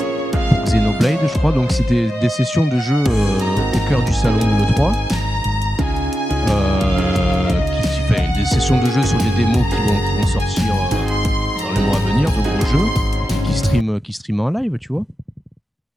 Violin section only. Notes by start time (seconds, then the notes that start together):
Already playing: C#5
0.35 F5
0.69 F5
1.04 C#5
1.39 C5
2.07 D#5
2.74 F#5
3.09 G#5
3.42 A#5
4.10 G#5
5.14 A#5
5.81 G#5
6.15 G#5
6.84 F5
7.51 D#5
8.19 F#5
8.87 G#5
9.54 A#5
10.40 G#5
10.57 G#5
11.08 C6
11.60 A#5
12.28 G#5
12.61 C6